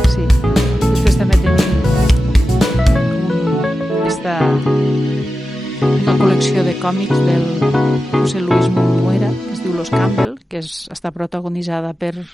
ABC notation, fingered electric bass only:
X:1
M:4/4
L:1/16
Q:1/4=117
K:C#m
V:1 name="Fingered electric bass" clef=bass
B,,,3 A,,, B,,,2 B,,,2 B,,2 z E,, z C,, A,,, ^A,,, | B,,,2 z B,,, z B,,, B,,2 z8 | z16 | z16 |
z16 |]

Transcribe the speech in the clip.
Sí. Després també tenim un, un, esta, una col·lecció de còmics del José Luis Munuera, que es diu Los Campbell, que és, està protagonitzada per